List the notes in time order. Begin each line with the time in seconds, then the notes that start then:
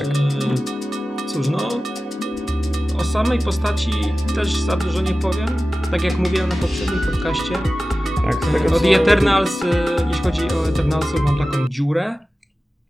Already playing: G#3 B3 C#4 D#4 F#4 B4 C#5 F#5
0.04 shaker
0.15 high agogo, shaker
0.30 shaker
0.38 G#3 B3 C#4, high agogo, shaker
0.43 D#4 F#4
0.51 G#4
0.56 shaker
0.67 high agogo, shaker
0.82 shaker
0.92 high agogo, shaker
1.18 high agogo, shaker
1.33 shaker
1.44 shaker
1.59 high agogo, shaker
1.70 shaker
1.85 high agogo, shaker
1.96 low woodblock, shaker
2.11 shaker
2.19 A3 C4 D4 E4 C5 D5 A5, high agogo, shaker
2.25 E4 G4
2.37 shaker
2.48 D2, high agogo, shaker
2.63 shaker
2.74 high agogo, shaker
2.89 shaker
2.99 high agogo, shaker
3.25 high agogo, shaker
3.40 shaker
3.51 shaker
3.66 high agogo, shaker
3.77 shaker
3.92 high agogo, shaker
4.03 low woodblock, shaker
4.18 shaker
4.26 A3 C4 D4 E5, high agogo, shaker
4.32 E4 G4
4.44 shaker
4.54 high agogo, shaker
4.70 shaker
4.80 cross-stick, high agogo, shaker
4.95 shaker
5.06 high agogo, low woodblock, shaker
5.21 shaker
5.32 high agogo, shaker
5.47 cross-stick, shaker
5.58 shaker
5.72 cross-stick, high agogo, shaker
5.84 cross-stick, shaker
5.99 high agogo, shaker
6.09 A3 C4 D4 E4 F#4, snare, low woodblock, shaker
6.25 snare, shaker
6.35 snare, high agogo, shaker
6.51 snare, shaker
6.60 C#2 B3 C#4 D#4 F#4 G#4, kick, crash, impact, high agogo, shaker
6.77 shaker
6.88 F#6, cross-stick, high agogo, shaker
7.02 F#1 D#4 F#4 B4, shaker
7.13 kick, high agogo, shaker
7.29 B5
7.39 D#4 F#4 B4, high agogo, shaker
7.54 C#6, cross-stick, shaker
7.65 D#4 F#4 B4, kick, shaker
7.80 cross-stick, high agogo, shaker
7.90 G#1 C#6, cross-stick, shaker
8.05 D#4 F#4 B4, high agogo, shaker
8.16 B1, kick, low woodblock, shaker
8.32 shaker
8.41 C#2 B3 C#4 D#4 F#4 B4 B5, cross-stick, open hi-hat, high agogo, shaker
8.58 shaker
8.67 C#2 B3 C#4 D#4 F#4 B4, kick, high agogo, shaker
8.84 shaker
8.94 cross-stick, high agogo, shaker
9.09 B1 D#4 F#4 B4, shaker
9.20 kick, high agogo, shaker
9.46 D#4 F#4 B4 B5, high agogo, shaker
9.61 cross-stick, shaker
9.71 D#4 F#4 B4 G#5, kick, shaker
9.87 cross-stick, high agogo, shaker
9.97 C#2 F#5, cross-stick, shaker
10.12 D#4 F#4 B4, high agogo, shaker
10.23 C#2 D#5, kick, low woodblock, shaker
10.38 D#4 F#4 B4, shaker
10.48 D2 C4 D4 E4 G4 C5, open hi-hat, high agogo, shaker
10.52 G#4
10.58 A4
10.65 C2, shaker
10.75 D2, kick, high agogo, shaker
10.91 shaker
11.02 C6, cross-stick, high agogo, shaker
11.16 B1 E4 G4 C5, shaker
11.27 kick, high agogo, shaker
11.43 E6
11.53 E4 G4 C5, high agogo, shaker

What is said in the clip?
Tak. y, Cóż, no. O samej postaci też za dużo nie powiem. Tak jak mówiłem na poprzednim podcaście. tak, z y, tego o co... Eternals, jeśli chodzi o Eternalsów, mam taką dziurę.